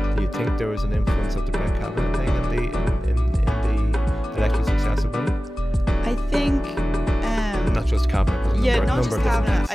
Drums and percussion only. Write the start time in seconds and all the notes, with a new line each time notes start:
0.04 high agogo
0.18 cross-stick
0.34 high agogo
0.47 kick, cross-stick
0.77 high agogo
0.94 kick
1.07 kick, high agogo, shaker
1.24 shaker
1.38 high agogo, shaker
1.53 cross-stick, shaker
1.67 kick, shaker
1.84 high agogo, shaker
1.97 cross-stick, shaker
2.14 cross-stick, high agogo, shaker
2.27 kick, shaker
2.44 high agogo, shaker
2.57 cross-stick, shaker
2.73 high agogo, shaker
2.87 kick, cross-stick, shaker
3.04 shaker
3.17 high agogo, shaker
3.34 kick, shaker
3.47 kick, high agogo, shaker
3.64 shaker
3.78 high agogo, shaker
3.93 cross-stick, shaker
4.07 kick, shaker
4.24 high agogo, shaker
4.38 shaker
4.54 cross-stick, high agogo, shaker
4.67 kick, shaker
4.84 high agogo, shaker
4.97 cross-stick, shaker
5.13 high agogo, shaker
5.27 kick, cross-stick, shaker
5.44 shaker
5.57 high agogo, shaker
5.74 kick, shaker
5.87 kick, high agogo, shaker
6.04 shaker
6.18 high agogo, shaker
6.33 cross-stick, shaker
6.47 kick, shaker
6.64 high agogo, shaker
6.77 cross-stick, shaker
6.94 cross-stick, high agogo, shaker
7.07 kick, shaker
7.24 high agogo, shaker
7.37 cross-stick, shaker
7.53 high agogo, shaker
7.67 kick, cross-stick, shaker
7.84 shaker
7.97 high agogo, shaker
8.14 kick, shaker
8.27 kick, high agogo, shaker
8.44 shaker
8.57 high agogo, shaker
8.73 cross-stick, shaker
8.87 kick, shaker
9.04 high agogo, shaker
9.18 shaker
9.34 cross-stick, high agogo, shaker
9.47 kick, shaker
9.64 high agogo, shaker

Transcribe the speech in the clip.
Do you think there was an influence of the Brett Kavanaugh thing in the in in, in the electoral success of women? I think Um, Not just Kavanagh, but a number, yeah, not number just of different Kavanagh. things.